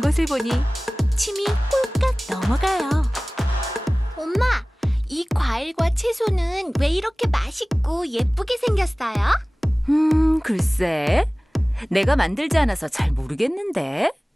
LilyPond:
\new DrumStaff \with { instrumentName = "Drums" } \drummode { \time 4/4 \tempo 4 = 125 <hh bd>16 hh16 hho16 <hh ss>16 <hc hh bd>8 hho16 <hh ss>16 <hh bd>16 hh16 hho16 hh16 <hc hh bd>8 hho16 <hh ss>16 | <hh bd>16 hh16 hho16 <hh ss>16 <hc hh bd>16 hh16 hho16 <hh ss>16 <hh bd>16 hh16 <hc hho>16 hh16 <hc hh bd>8 hho16 <hh ss>16 | bd4 bd4 bd4 bd4 | bd4 bd4 bd4 bd4 |
bd4 bd4 bd4 bd4 | bd4 bd4 bd4 bd4 | bd4 bd4 bd4 bd4 | }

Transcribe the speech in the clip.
것을 보니 침이 꼴깍 넘어가요. 엄마, 이 과일과 채소는 왜 이렇게 맛있고 예쁘게 생겼어요? 음, 글쎄. 내가 만들지 않아서 잘 모르겠는데.